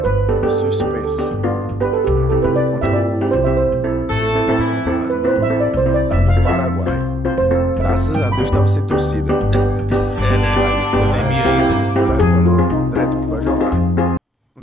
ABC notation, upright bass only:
X:1
M:4/4
L:1/16
Q:1/4=118
K:C
V:1 name="Upright bass" clef=bass
G,,,3 G,,3 D,,4 G,,,3 G,,,3 | C,,3 C,3 G,,4 C,,3 B,,,3 | A,,,3 A,,3 E,,4 A,,,3 C,,3 | F,,,3 F,,3 C,,4 F,,,3 F,,,3 |
G,,,3 G,,3 D,,4 G,,,3 G,,,3 | G,,,6 G,,,2 C,,2 C,,2 G,,3 C,, | [K:Fphr] F,,4 C,,2 C,,6 F,,4 |]